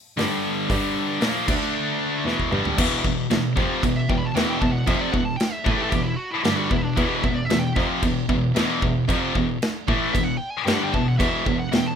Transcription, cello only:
0.18 0.26 G2 medium
0.70 0.78 G2 loud
1.21 1.29 A#2 medium
1.48 1.56 D2 medium
2.25 2.33 E2 medium
2.51 2.59 G2 loud
2.78 2.86 E2 loud
3.05 3.13 E2 medium
3.31 3.39 E2 medium
3.57 3.65 F2 medium
3.83 3.91 E2 medium
4.09 4.17 E2 medium
4.35 4.43 E2 medium
4.62 4.70 E2 medium
4.88 4.96 F2 loud
5.14 5.22 E2 medium
5.66 5.74 A2 medium
5.92 6.00 E2 medium
6.46 6.54 G2 medium
6.71 6.79 E2 medium
6.97 7.05 E2 loud
7.24 7.32 E2 medium
7.50 7.58 E2 medium
7.76 7.84 F2 loud
8.02 8.10 E2 medium
8.29 8.37 E2 medium
8.55 8.63 E2 medium
8.82 8.90 E2 medium
9.08 9.16 F2 loud
9.35 9.43 E2 medium
9.88 9.96 A2 medium
10.14 10.22 E2 medium
10.66 10.74 G2 medium
10.94 11.02 E2 medium
11.20 11.28 E2 loud
11.47 11.55 E2 medium
11.72 11.80 E2 medium

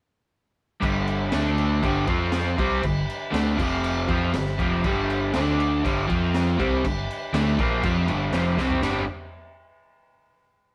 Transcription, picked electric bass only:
0.82 1.29 G1 medium
1.33 1.80 D2 medium
1.83 2.07 G1 loud
2.07 2.55 F2 medium
2.58 2.82 C2 loud
2.84 3.07 G1 medium
3.33 3.57 D2 medium
3.59 4.06 F1 loud
4.09 4.33 F2 loud
4.34 4.58 G1 medium
4.59 4.83 F1 loud
4.84 5.31 G1 loud
5.35 5.81 D2 medium
5.84 6.08 G1 loud
6.09 6.56 F2 loud
6.59 6.83 C2 loud
6.84 7.08 G1 medium
7.33 7.57 D2 loud
7.59 7.82 A#1 loud
7.84 8.07 F2 medium
8.08 8.31 G1 medium
8.32 8.56 F1 medium
8.57 8.81 C2 loud
8.82 9.05 G1 medium

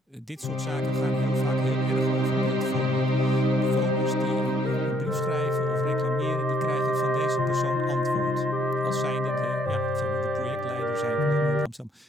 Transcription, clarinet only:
3.88 4.67 D#4 medium
4.66 5.08 A#4 soft
5.06 6.23 A4 soft
6.22 7.40 G4 soft
7.38 8.51 F4 soft
8.52 9.29 G4 medium
9.28 9.67 D5 soft
9.66 10.51 C5 soft
10.79 11.66 A#4 medium

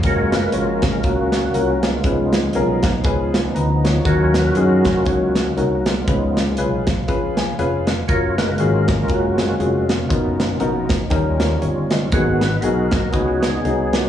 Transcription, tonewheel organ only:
0.05 0.82 G#3 soft
0.05 0.82 A#3 soft
0.05 0.52 F4 medium
0.05 0.53 A#4 medium
0.05 0.35 C#5 loud
0.33 0.55 B4 medium
0.54 1.02 C#4 medium
0.54 0.83 F4 medium
0.54 1.06 A#4 medium
0.83 1.02 G#3 soft
0.83 1.02 A#3 soft
0.83 1.03 F4 medium
1.03 2.00 A#3 medium
1.03 2.00 C#4 medium
1.03 1.79 F#4 medium
1.84 2.80 G#3 soft
1.84 2.04 B3 medium
1.84 2.81 F4 medium
2.04 4.01 F3 soft
2.04 4.02 B3 soft
2.04 4.02 D#4 medium
4.05 5.33 F#3 soft
4.05 4.56 C#4 soft
4.05 5.34 F4 medium
4.05 4.57 F#4 medium
4.05 4.58 A#4 medium
4.05 4.33 C#5 loud
4.35 4.57 B4 medium
4.57 5.05 C#4 medium
4.57 5.05 F#4 medium
4.57 5.04 A#4 medium
5.06 6.03 A#3 medium
5.06 5.34 C#4 medium
5.06 5.88 F#4 medium
5.34 5.54 F#3 medium
5.34 5.54 C#4 soft
5.34 5.54 F4 medium
5.87 6.83 G#3 medium
5.87 6.06 B3 medium
5.87 6.83 F4 medium
6.07 6.43 F3 soft
6.07 6.43 B3 soft
6.07 6.43 D#4 medium
8.08 8.37 F4 medium
8.08 8.56 A#4 medium
8.08 8.35 C#5 medium
8.37 9.58 G#3 medium
8.37 9.08 A#3 soft
8.37 8.56 F4 medium
8.37 8.60 B4 medium
8.57 9.09 C#4 medium
8.57 9.55 F4 medium
8.57 9.10 A#4 medium
9.09 9.57 A#3 medium
9.09 10.07 C#4 medium
9.09 9.85 F#4 medium
9.58 9.86 G#3 soft
9.58 9.86 A#3 soft
9.58 9.86 F4 medium
9.90 10.86 B2 medium
9.90 10.08 A#3 medium
9.90 10.87 F4 medium
10.09 10.86 A#3 medium
10.09 10.86 C#4 soft
10.09 10.86 D#4 medium
11.12 12.09 G3 medium
11.12 12.09 C#4 medium
11.12 12.09 F4 medium
12.12 12.48 A#3 medium
12.12 12.49 B3 soft
12.12 12.49 F#4 medium
12.12 12.27 C#5 loud
12.41 12.63 B4 loud
12.61 13.09 D#4 medium
12.61 13.09 F#4 medium
12.61 13.14 A#4 medium
13.12 14.09 B3 medium
13.12 14.09 D#4 medium
13.12 13.49 F#4 medium
13.12 13.95 G#4 loud
13.92 14.09 A#3 soft
13.92 14.09 C#4 soft
13.92 14.09 F#4 medium

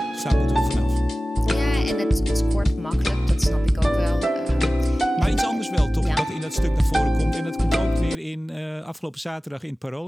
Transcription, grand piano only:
0.00 0.57 G#5 medium
0.56 3.00 A5 medium
3.85 4.24 D5 medium
4.23 4.96 E5 medium
5.01 5.36 F#5 medium
5.38 6.12 G5 medium
6.17 6.97 A5 medium
6.95 7.75 G5 loud
7.72 8.15 E5 medium

